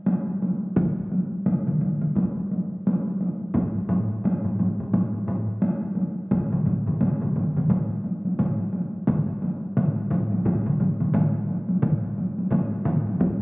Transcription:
0.06 taiko high
0.28 taiko high
0.42 taiko high
0.63 taiko high
0.76 taiko, taiko mid, taiko high
0.98 taiko high
1.12 taiko high
1.32 taiko high
1.46 taiko mid, taiko high
1.67 taiko mid, taiko high
1.81 taiko mid, taiko high
2.01 taiko mid, taiko high
2.15 taiko, taiko high
2.37 taiko high
2.51 taiko high
2.87 taiko high
3.08 taiko high
3.21 taiko high
3.42 taiko high
3.54 taiko, taiko low-mid, taiko high
3.76 taiko high
3.89 taiko low-mid, taiko high
4.12 taiko high
4.24 taiko low-mid, taiko high
4.44 taiko low-mid, taiko high
4.59 taiko low-mid, taiko high
4.80 taiko low-mid, taiko high
4.93 taiko low-mid, taiko high
5.14 taiko high
5.27 taiko low-mid, taiko high
5.62 taiko high
5.82 taiko high
5.95 taiko high
6.31 taiko, taiko low-mid, taiko mid, taiko high
6.52 taiko low-mid, taiko mid, taiko high
6.65 taiko low-mid, taiko mid, taiko high
6.86 taiko low-mid, taiko mid, taiko high
7.01 taiko low-mid, taiko mid, taiko high
7.22 taiko low-mid, taiko mid, taiko high
7.36 taiko low-mid, taiko mid, taiko high
7.56 taiko low-mid, taiko mid, taiko high
7.70 taiko, taiko low-mid, taiko mid, taiko high
7.90 taiko high
8.04 taiko high
8.25 taiko high
8.39 taiko low-mid, taiko mid, taiko high
8.59 taiko high
8.73 taiko high
8.94 taiko high
9.07 taiko, taiko low-mid, taiko mid, taiko high
9.42 taiko high
9.77 taiko low-mid, taiko mid, taiko high
10.10 taiko low-mid, taiko mid, taiko high
10.32 taiko high
10.45 taiko, taiko low-mid, taiko mid, taiko high
10.66 taiko low-mid, taiko mid
10.80 taiko low-mid, taiko mid, taiko high
11.00 taiko low-mid, taiko mid
11.14 taiko low-mid, taiko mid, taiko high
11.49 taiko high
11.69 taiko high
11.82 taiko, taiko low-mid, taiko mid, taiko high
12.18 taiko high
12.38 taiko high
12.51 taiko low-mid, taiko mid, taiko high
12.85 taiko low-mid, taiko mid, taiko high
13.07 taiko high
13.20 taiko, taiko low-mid, taiko mid, taiko high

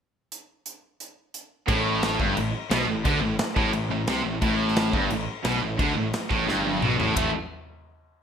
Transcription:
0.32 closed hi-hat
0.66 closed hi-hat
1.00 closed hi-hat
1.34 closed hi-hat
1.68 A1 A2, kick, crash
2.03 snare, crash
2.19 G1 G2, kick
2.37 A1 A2, crash
2.70 B1 B2, snare, crash
2.88 A1 A2
3.05 D2 D3, kick, crash
3.21 A1 A2
3.39 snare, crash
3.56 A1 A2, kick
3.73 A1 A2, crash
3.90 A1 A2
4.07 C2 C3, snare, crash
4.24 A1 A2
4.41 A1 A2, kick, crash
4.68 snare
4.76 snare, crash
4.93 G1 G2, kick
5.10 A1 A2, crash
5.44 B1 B2, snare, crash
5.62 A1 A2
5.79 D2 D3, kick, crash
5.96 A1 A2
6.13 snare, crash
6.31 A1 A2, kick
6.46 G1 G2, snare
6.65 high tom
6.82 B1 B2, mid tom
6.98 A1 A2, floor tom
7.16 A1 A2 E3 A3, kick, floor tom, ride bell

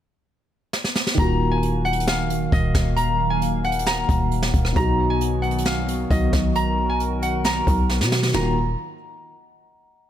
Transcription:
0.73 snare
0.84 snare
0.96 snare
1.07 snare
1.14 D#1 D#3 F#3 A#3 F5, kick, closed hi-hat
1.19 F4 F#4 A#5
1.51 G#5
1.63 closed hi-hat
1.85 F#5, closed hi-hat
1.93 closed hi-hat
2.00 closed hi-hat
2.07 F5, snare, closed hi-hat
2.30 closed hi-hat
2.52 D#1 D#5, kick, closed hi-hat
2.75 D#1, kick, snare, closed hi-hat
2.96 A#5, closed hi-hat
3.30 G#5
3.42 closed hi-hat
3.64 F#5, closed hi-hat
3.72 closed hi-hat
3.79 closed hi-hat
3.86 A#5, snare, closed hi-hat
4.09 D#1, kick, closed hi-hat
4.31 closed hi-hat
4.43 snare
4.54 D#1, kick, closed hi-hat
4.65 cross-stick
4.73 B1 B2 D#3 B3 F#4 A#5, kick, closed hi-hat
4.77 D#4 F#4
5.10 G#5
5.21 closed hi-hat
5.42 F#5, closed hi-hat
5.51 closed hi-hat
5.58 closed hi-hat
5.66 F5, snare
5.88 closed hi-hat
6.11 B1 D#5, kick, closed hi-hat
6.33 B1, kick, snare, closed hi-hat
6.55 A#4 A#5, closed hi-hat
6.89 G#5
7.00 closed hi-hat
7.22 F#5, closed hi-hat
7.44 A#5, snare, closed hi-hat
7.67 B1, kick, closed hi-hat
7.90 snare
8.01 B2, snare
8.12 snare
8.23 snare
8.34 D#1 D#3 F#3 A#3 F4 F#4 A#5, snare, floor tom, ride bell

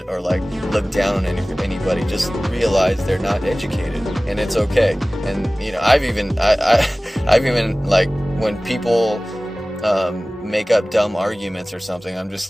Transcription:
0.30 F#2 F#3 C#4 F#4 A4, kick, cross-stick, closed hi-hat, ride
0.41 F#1 F#2, closed hi-hat
0.52 F#1 A3, open hi-hat
0.63 F#1 E3 F#3 C#4 A4, cross-stick, closed hi-hat
0.73 G2, kick, clap, closed hi-hat, ride
0.84 F#1 F#2, closed hi-hat
0.94 F#1 F#3 C#4 A4, cross-stick, open hi-hat
1.06 F#1 F#3, closed hi-hat
1.16 F#3, kick, closed hi-hat, ride
1.27 F#2 F#3 C#4 A4, cross-stick, closed hi-hat
1.37 F#2 A3, open hi-hat
1.48 F#1, closed hi-hat
1.59 G2, kick, cross-stick, clap, closed hi-hat, ride
1.70 F#1 F#2 F#3 C#4 A4, closed hi-hat
1.80 F#1 A2, open hi-hat
1.91 F#1 F#3, cross-stick, closed hi-hat
2.01 F#3 C#4 A4, kick, closed hi-hat, ride
2.13 F#1 F#3, closed hi-hat
2.23 F#1, cross-stick, open hi-hat
2.34 F#1 E2 F#3 C#4 A4, closed hi-hat
2.44 G2, kick, clap, closed hi-hat, ride
2.56 F#1 F#3, cross-stick, closed hi-hat
2.66 F#1 F#2 F#3 C#4 A4, kick, clap, open hi-hat
2.77 F#1, closed hi-hat
2.87 F#3, kick, cross-stick, closed hi-hat, ride
2.98 F#2 F#3 C#4 A4, open hi-hat
3.09 F#2 C3, open hi-hat
3.20 F#1 F#2, cross-stick, closed hi-hat
3.30 G2, kick, clap, closed hi-hat, ride
3.41 F#1 F#3 C#4 A4, closed hi-hat
3.51 F#1, cross-stick, open hi-hat
3.63 F#1, closed hi-hat
3.73 G2 G3 D4 A#4, kick, closed hi-hat, ride
3.84 G1 G2, cross-stick, closed hi-hat
3.94 G1 A#3, open hi-hat
4.06 G1 F3 G3 D4 A#4, closed hi-hat
4.16 A2, kick, cross-stick, clap, closed hi-hat, ride
4.27 G1 G2, closed hi-hat
4.37 G1 G3 D4 A#4, open hi-hat
4.48 G1 G3, cross-stick, closed hi-hat
4.59 G3, kick, closed hi-hat, ride
4.70 G2 G3 D4 A#4, closed hi-hat
4.80 G2 A#3, cross-stick, open hi-hat
4.91 G1, closed hi-hat
5.01 A2, kick, clap, closed hi-hat, ride
5.13 G1 G2 G3 D4 A#4, cross-stick, closed hi-hat
5.23 G1 A#2, open hi-hat
5.34 G1 G3, closed hi-hat
5.44 kick, cross-stick, closed hi-hat, ride
5.56 closed hi-hat
5.66 open hi-hat
5.77 cross-stick, closed hi-hat
5.87 kick, clap, closed hi-hat, ride
5.99 closed hi-hat
6.09 kick, cross-stick, clap, open hi-hat
6.20 closed hi-hat
6.30 kick, closed hi-hat, ride
6.41 cross-stick, open hi-hat
6.52 open hi-hat
6.63 closed hi-hat
6.73 kick, cross-stick, clap, closed hi-hat, ride
6.84 closed hi-hat
6.95 open hi-hat
7.06 cross-stick, closed hi-hat
7.16 F#1 F#2 F#3 C#4 F#4 A4, kick

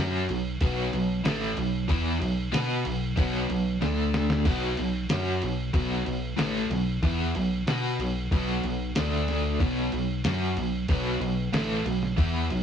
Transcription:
Already playing: F#2 F#3 C#4
0.00 F#4
0.29 B1 B2 F#3, crash
0.61 B1 B2 F#3 B3, kick, crash
0.93 B1 B2 F#3, crash
1.24 A1 A2 E3 A3, snare, crash
1.57 B1 B2 F#3, crash
1.88 E2 E3 B3 E4, kick, crash
2.19 B1 B2 F#3, crash
2.52 B2 B3 F#4 B4, snare, crash
2.84 B1 B2 F#3, crash
3.16 B1 B2 F#3 B3, kick, crash
3.48 B1 B2 F#3, crash
3.81 D2 D3 A3 D4, snare
4.14 snare
4.30 snare
4.45 B1 B2 F#3 B3, kick, crash
4.77 B1 B2 F#3, crash
5.09 F#2 F#3 C#4 F#4, snare, crash
5.42 B1 B2 F#3, crash
5.74 B1 B2 F#3 B3, kick, crash
6.06 B1 B2 F#3, crash
6.37 A1 A2 E3 A3, snare, crash
6.70 B1 B2 F#3, snare, crash
7.02 E2 E3 B3 E4, kick, crash
7.35 B1 B2 F#3, crash
7.67 B2 B3 F#4 B4, snare, crash
7.99 B1 B2 F#3, crash
8.31 B1 B2 F#3 B3, kick, crash
8.63 B1 B2 F#3, crash
8.95 D2 D3 A3 D4, snare, crash
9.28 snare, crash
9.60 B1 B2 F#3 B3, kick, crash
9.92 B1 B2 F#3, crash
10.24 F#2 F#3 C#4 F#4, snare, crash
10.56 B1 B2 F#3, crash
10.88 B1 B2 F#3 B3, kick, crash
11.20 B1 B2 F#3, crash
11.52 A1 A2 E3 A3, snare, crash
11.85 B1 B2 F#3, crash
12.03 snare
12.17 E2 E3 B3 E4, kick, crash
12.50 B1 B2 F#3, crash

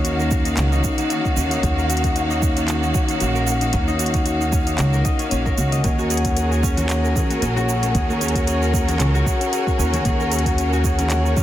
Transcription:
Already playing: D#2 D#3 A#3 C#4 D#4 F#4 A#4 F5
0.04 F#4, closed hi-hat, shaker
0.19 A#4, shaker
0.31 F#4, kick, shaker
0.45 D#4, closed hi-hat, shaker
0.57 C#2 C#4, clap, closed hi-hat, shaker
0.72 D#4, shaker
0.84 F#4, kick, shaker
0.98 C#4, closed hi-hat, shaker
1.10 F#4, closed hi-hat, shaker
1.25 D#4, kick, shaker
1.36 D#2 C#4, shaker
1.51 D#4, closed hi-hat, shaker
1.63 D#2 F#4, kick, closed hi-hat, shaker
1.77 A#4, shaker
1.89 F#4, closed hi-hat, shaker
1.97 closed hi-hat
2.04 D#4, kick, closed hi-hat, shaker
2.16 C#4, closed hi-hat, shaker
2.30 D#4, shaker
2.42 F#4, kick, shaker
2.56 C#4, closed hi-hat, shaker
2.68 F#4, clap, closed hi-hat, shaker
2.82 D#4, shaker
2.94 C#4, kick, shaker
3.08 D#4, closed hi-hat, shaker
3.20 A#1 F#4, closed hi-hat, shaker
3.35 A#4, shaker
3.47 F#4, shaker
3.61 D#4, closed hi-hat, shaker
3.73 D#2 C#4, kick, closed hi-hat, shaker
3.88 D#4, shaker
3.99 F#4, closed hi-hat, shaker
4.06 closed hi-hat
4.14 C#4, kick, closed hi-hat, shaker
4.25 F#4, closed hi-hat, shaker
4.41 D#4, shaker
4.52 C#4, kick, shaker
4.67 D#4, closed hi-hat, shaker
4.78 C#2 F#4, clap, closed hi-hat, shaker
4.93 A#4, shaker
5.05 D#5, kick, closed hi-hat, shaker
5.19 C#4, closed hi-hat, shaker
5.31 A#1 C#4, closed hi-hat, shaker
5.45 A#4, kick, shaker
5.58 C#2 F#4, closed hi-hat, shaker
5.72 D#5, closed hi-hat, shaker
5.84 D#2 C#4 F#4 G#4 A#4, kick, closed hi-hat, shaker
5.99 F#4, shaker
6.10 G#4, closed hi-hat, shaker
6.17 closed hi-hat
6.25 C#4, kick, closed hi-hat, shaker
6.36 G#4, closed hi-hat, shaker
6.51 F#4, shaker
6.63 C#4, kick, shaker
6.77 F#4, closed hi-hat, high bongo, low conga, shaker
6.89 G#4, clap, closed hi-hat, shaker
7.03 A#4, shaker
7.15 G#4, kick, high bongo, low conga, shaker
7.30 F#4, closed hi-hat, high conga, shaker
7.42 A#1 C#4, closed hi-hat, shaker
7.56 F#4, high bongo, high conga, shaker
7.68 G#4, shaker
7.82 C#4, closed hi-hat, high conga, shaker
7.94 D#2 G#4, kick, closed hi-hat, shaker
8.09 F#4, high conga, shaker
8.20 C#4, closed hi-hat, shaker
8.28 closed hi-hat
8.35 F#4, kick, closed hi-hat, shaker
8.46 G#4, closed hi-hat, shaker
8.61 A#4, shaker
8.73 G#4, kick, high conga, shaker
8.88 F#4, closed hi-hat, high bongo, low conga, shaker
8.99 C#2 C#4, clap, closed hi-hat, shaker
9.14 F#4, shaker
9.26 G#4, kick, shaker
9.40 C#4, closed hi-hat, shaker
9.52 G#4, closed hi-hat, shaker
9.67 F#4, kick, shaker
9.79 D#2 C#4, high bongo, shaker
9.93 F#4, closed hi-hat, high conga, low conga, shaker
10.05 D#2 G#4, kick, closed hi-hat, shaker
10.20 A#4, shaker
10.32 G#4, closed hi-hat, shaker
10.39 closed hi-hat
10.46 F#4, kick, closed hi-hat, shaker
10.58 C#4, closed hi-hat, shaker
10.73 F#4, shaker
10.84 G#4, kick, shaker
10.99 C#4, closed hi-hat, high bongo, low conga, shaker
11.10 G#4, clap, closed hi-hat, shaker
11.25 F#4, shaker
11.37 C#4, kick, high bongo, low conga, shaker

